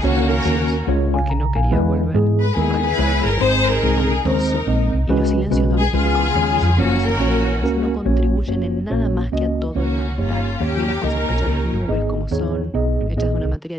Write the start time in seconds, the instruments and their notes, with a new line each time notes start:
0.02 fingered electric bass C#2, tine electric piano C#3 A#3 C#4 F#4 C#5, string section A#3 C#4 F#4
0.29 string section C#4 F#4 A#4
0.45 fingered electric bass D#2, tine electric piano A#3 C#4 F#4 A#4
0.87 fingered electric bass C#2, tine electric piano C#3 G#3 C#4 F4 C#5
1.14 tine electric piano F5 G#5
1.30 fingered electric bass B1, tine electric piano A#5
1.55 fingered electric bass A#1, tine electric piano F5 G#5
1.71 fingered electric bass E2, tine electric piano E3 G#3 B3 E4 B4
2.14 fingered electric bass G#2, tine electric piano G#3 B3 E4 G#4
2.41 string section B4
2.56 fingered electric bass D#2, tine electric piano G#3 B3 E4 A#4, string section B3 E4 G#4
2.83 string section E4 G#4 B4
2.98 fingered electric bass C#2, tine electric piano G#3 B3 E4 C#5
3.25 fingered electric bass G1, string section A#4
3.40 fingered electric bass G#1, tine electric piano G#2 G#3 C4 D#4 C5, string section D#4 G#4 C5
3.67 string section D#4 A#4
3.82 fingered electric bass C2, tine electric piano G#3 C4 D#4 G#4
4.09 string section G#4
4.24 fingered electric bass D#2, tine electric piano G#3 C4 D#4 C5, string section D#4 A#4
4.66 fingered electric bass A#1, tine electric piano G#3 C4 D#4 D#5
4.93 fingered electric bass C2
5.09 fingered electric bass C#2, tine electric piano C#3 G#3 C#4 F#4 B4
5.50 fingered electric bass B1, tine electric piano G#3 C#4 F#4 B4
5.78 string section G#4
5.93 fingered electric bass C#2, tine electric piano C#3 G#3 C#4 F4 B4, string section B3 F4 G#4
6.35 fingered electric bass D#2, tine electric piano G#3 C#4 F4 C#5
6.62 fingered electric bass F2
6.78 fingered electric bass F#1, tine electric piano A#3 C#4 F#4 C#5, string section A#3 C#4 F#4
7.04 string section C#4 F#4 A#4
7.20 fingered electric bass A#1, tine electric piano A#3 C#4 F#4 C#5
7.63 fingered electric bass C#2, tine electric piano A#3 C#4 F#4 A#4
8.05 fingered electric bass A#1, tine electric piano A#3 C#4 F#4 C#5
8.47 fingered electric bass F#1, tine electric piano A#3 C#4 F#4 C#5
8.90 fingered electric bass A#1, tine electric piano A#3 C#4 F#4 C#5
9.32 fingered electric bass C#2, tine electric piano A#3 C#4 F#4 D#5
9.75 fingered electric bass C#2, tine electric piano A#3 C#4 F#4 C#5, string section A#3 C#4 F#4
10.18 fingered electric bass G1, tine electric piano G2 A#3 D#4 G4 C#5, string section A#3 C#4 F4
10.60 fingered electric bass D#2, tine electric piano A#3 D#4 G4 C#5, string section A#3 C#4 G4
11.02 fingered electric bass C#2, tine electric piano A#3 D#4 G4 D#5, string section C#4 D#4 A#4
11.29 fingered electric bass B1
11.45 fingered electric bass C#2, tine electric piano A#3 D#4 G4 A#4
11.72 fingered electric bass G1
11.88 fingered electric bass G#1, tine electric piano G#2 B3 D#4 G#4 D#5
12.31 fingered electric bass D#2, tine electric piano B3 D#4 G#4 C#5
12.74 fingered electric bass B1, tine electric piano B3 D#4 G#4 D#5
13.01 fingered electric bass G#1
13.17 fingered electric bass A#1, tine electric piano B3 D#4 G#4 D#5
13.44 fingered electric bass C2